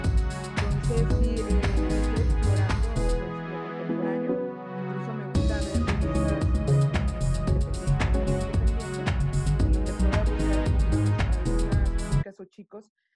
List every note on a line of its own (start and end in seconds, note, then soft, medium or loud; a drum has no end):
0.00 1.06 C#3 medium
0.00 1.08 F#3 medium
0.00 0.33 G#3 medium
0.00 4.25 G#3 medium
0.00 0.33 C#4 medium
0.00 0.33 F#4 medium
0.00 1.08 F#4 medium
0.00 0.33 G#4 medium
0.00 0.34 C#5 loud
0.04 0.23 G#1 loud
0.04 kick loud
0.04 tambourine medium
0.04 shaker medium
0.17 closed hi-hat medium
0.17 tambourine soft
0.17 shaker medium
0.30 open hi-hat medium
0.30 tambourine medium
0.30 shaker medium
0.44 closed hi-hat medium
0.44 shaker medium
0.57 kick loud
0.57 clap loud
0.57 tambourine medium
0.57 shaker medium
0.70 0.80 F#1 loud
0.70 closed hi-hat medium
0.70 shaker medium
0.84 0.93 F#1 medium
0.84 open hi-hat medium
0.84 tambourine medium
0.84 shaker medium
0.97 1.06 G1 loud
0.97 closed hi-hat medium
0.97 shaker medium
1.10 1.38 G#1 loud
1.10 2.94 D#3 medium
1.10 1.45 G#3 medium
1.10 1.45 B3 medium
1.10 2.94 B3 medium
1.10 1.45 D#4 medium
1.10 4.26 G#4 medium
1.10 1.45 G#4 medium
1.10 1.45 B4 medium
1.10 kick loud
1.10 tambourine medium
1.10 shaker medium
1.24 closed hi-hat medium
1.24 shaker medium
1.37 open hi-hat medium
1.37 tambourine medium
1.37 shaker medium
1.50 1.59 B1 medium
1.50 closed hi-hat medium
1.50 shaker medium
1.63 1.82 G#1 loud
1.63 kick loud
1.63 clap loud
1.63 tambourine medium
1.63 shaker medium
1.76 1.84 G#3 loud
1.76 1.84 B3 medium
1.76 1.84 D#4 medium
1.76 1.84 G#4 medium
1.76 1.84 B4 loud
1.76 closed hi-hat medium
1.76 shaker medium
1.90 2.08 G#1 medium
1.90 2.46 G#3 medium
1.90 2.46 B3 medium
1.90 2.46 D#4 medium
1.90 2.46 G#4 medium
1.90 2.46 B4 loud
1.90 open hi-hat medium
1.90 tambourine medium
1.90 shaker medium
2.03 closed hi-hat medium
2.03 shaker medium
2.16 kick loud
2.16 tambourine medium
2.16 shaker medium
2.30 2.45 G#1 loud
2.30 closed hi-hat medium
2.30 shaker medium
2.43 2.61 G#2 loud
2.43 open hi-hat medium
2.43 tambourine medium
2.43 shaker medium
2.56 closed hi-hat medium
2.56 tambourine soft
2.56 shaker medium
2.69 2.88 G#1 medium
2.69 kick loud
2.69 clap loud
2.69 tambourine medium
2.69 shaker medium
2.83 closed hi-hat medium
2.83 shaker medium
2.96 3.14 E1 loud
2.96 4.28 E3 medium
2.96 3.70 G#3 medium
2.96 3.70 B3 medium
2.96 5.33 B3 medium
2.96 3.70 E4 medium
2.96 3.71 G#4 medium
2.96 3.71 B4 loud
2.96 open hi-hat medium
2.96 tambourine medium
2.96 shaker medium
3.09 closed hi-hat medium
3.09 tambourine soft
3.09 shaker medium
3.89 3.96 G#3 medium
3.89 3.96 B3 medium
3.89 3.96 E4 medium
3.89 3.96 G#4 medium
3.89 3.96 B4 loud
4.02 4.29 G#3 medium
4.02 4.28 B3 medium
4.02 4.29 E4 medium
4.02 4.29 G#4 medium
4.02 4.28 B4 loud
4.29 5.34 C#3 medium
4.29 5.14 F#3 loud
4.29 5.34 F#3 medium
4.29 5.14 B3 medium
4.29 5.14 C#4 medium
4.29 5.34 F#4 medium
4.29 5.14 F#4 medium
4.29 5.14 B4 loud
5.35 5.62 C#2 loud
5.35 9.56 C#3 medium
5.35 7.45 E3 medium
5.35 7.45 G#3 medium
5.35 5.70 C#4 medium
5.35 5.70 D#4 medium
5.35 5.70 E4 medium
5.35 5.70 G#4 medium
5.35 5.70 C#5 medium
5.35 7.45 D#5 medium
5.35 kick loud
5.35 crash loud
5.35 shaker medium
5.48 closed hi-hat medium
5.48 shaker medium
5.61 open hi-hat medium
5.61 shaker medium
5.75 5.84 D#2 medium
5.75 closed hi-hat medium
5.75 shaker medium
5.88 6.06 C#2 loud
5.88 kick loud
5.88 clap loud
5.88 shaker medium
6.01 6.08 C#4 medium
6.01 6.08 D#4 medium
6.01 6.08 E4 medium
6.01 6.08 G#4 medium
6.01 6.09 C#5 loud
6.01 closed hi-hat medium
6.01 shaker medium
6.14 6.33 C#2 loud
6.14 6.70 C#4 medium
6.14 6.70 D#4 medium
6.14 6.71 E4 medium
6.14 6.71 G#4 medium
6.14 6.71 C#5 loud
6.14 open hi-hat medium
6.14 shaker medium
6.28 closed hi-hat medium
6.28 shaker medium
6.41 kick loud
6.41 shaker medium
6.55 6.64 C#2 loud
6.55 closed hi-hat medium
6.55 shaker medium
6.68 6.86 C#3 loud
6.68 open hi-hat medium
6.68 shaker medium
6.81 closed hi-hat medium
6.81 shaker medium
6.94 7.13 C#2 loud
6.94 kick loud
6.94 clap loud
6.94 shaker medium
7.08 closed hi-hat medium
7.08 shaker medium
7.21 7.39 F1 loud
7.21 open hi-hat medium
7.21 shaker medium
7.34 closed hi-hat medium
7.34 shaker medium
7.47 7.75 F#1 loud
7.47 9.58 F#3 medium
7.47 7.82 G#3 medium
7.47 12.24 G#3 medium
7.47 7.82 C#4 medium
7.47 9.58 F#4 medium
7.47 7.82 F#4 medium
7.47 7.82 G#4 medium
7.47 7.82 C#5 loud
7.47 kick loud
7.47 shaker medium
7.61 closed hi-hat medium
7.61 shaker medium
7.74 open hi-hat medium
7.74 shaker medium
7.87 7.96 F#1 medium
7.87 closed hi-hat medium
7.87 shaker medium
8.01 8.19 G#1 loud
8.01 kick loud
8.01 clap loud
8.01 shaker medium
8.14 8.21 G#3 medium
8.14 8.21 C#4 medium
8.14 8.21 F#4 medium
8.14 8.21 G#4 medium
8.14 8.21 C#5 loud
8.14 closed hi-hat medium
8.14 shaker medium
8.27 8.45 F#1 loud
8.27 8.83 G#3 medium
8.27 8.83 C#4 medium
8.27 8.83 F#4 medium
8.27 8.83 G#4 medium
8.27 8.83 C#5 loud
8.27 open hi-hat medium
8.27 shaker medium
8.41 closed hi-hat medium
8.41 shaker medium
8.54 8.72 G#1 loud
8.54 kick loud
8.54 shaker medium
8.67 closed hi-hat medium
8.67 shaker medium
8.80 open hi-hat medium
8.80 shaker medium
8.94 closed hi-hat medium
8.94 shaker medium
9.07 kick loud
9.07 clap loud
9.07 shaker medium
9.20 9.29 F#1 medium
9.20 closed hi-hat medium
9.20 shaker medium
9.33 9.42 F#1 medium
9.33 open hi-hat medium
9.33 shaker medium
9.47 9.56 G1 loud
9.47 closed hi-hat medium
9.47 shaker medium
9.60 9.87 G#1 loud
9.60 12.24 B2 medium
9.60 11.44 D#3 medium
9.60 9.95 G#3 medium
9.60 9.95 B3 medium
9.60 9.95 D#4 medium
9.60 11.44 D#4 medium
9.60 9.95 G#4 medium
9.60 9.95 B4 medium
9.60 kick loud
9.60 shaker medium
9.73 closed hi-hat medium
9.73 shaker medium
9.86 open hi-hat medium
9.86 shaker medium
10.00 10.09 B1 medium
10.00 closed hi-hat medium
10.00 shaker medium
10.13 10.31 G#1 loud
10.13 kick loud
10.13 clap loud
10.13 shaker medium
10.26 10.33 G#3 medium
10.26 10.33 B3 medium
10.26 10.33 D#4 medium
10.26 10.33 G#4 medium
10.26 10.33 B4 loud
10.26 closed hi-hat medium
10.26 shaker medium
10.39 10.58 G#1 loud
10.39 10.95 G#3 medium
10.39 10.95 B3 medium
10.39 10.95 D#4 medium
10.39 10.95 G#4 medium
10.39 10.95 B4 loud
10.39 open hi-hat medium
10.39 shaker medium
10.53 closed hi-hat medium
10.53 shaker medium
10.66 kick loud
10.66 shaker medium
10.79 10.88 G#1 loud
10.79 closed hi-hat medium
10.79 shaker medium
10.92 11.11 G#2 loud
10.92 open hi-hat medium
10.92 shaker medium
11.06 closed hi-hat medium
11.06 shaker medium
11.19 11.37 G#1 loud
11.19 kick loud
11.19 clap loud
11.19 shaker medium
11.33 closed hi-hat medium
11.33 shaker medium
11.45 11.64 E1 loud
11.45 12.24 E3 medium
11.45 12.20 G#3 medium
11.45 12.20 B3 medium
11.45 12.20 E4 medium
11.45 12.24 E4 medium
11.45 12.20 G#4 medium
11.45 12.20 B4 loud
11.45 open hi-hat medium
11.45 shaker medium
11.59 closed hi-hat medium
11.59 shaker medium
11.72 12.00 E1 loud
11.72 kick loud
11.72 shaker medium
11.86 closed hi-hat medium
11.86 shaker medium
11.99 open hi-hat medium
11.99 shaker medium
12.12 12.21 F#1 medium
12.12 closed hi-hat medium
12.12 shaker medium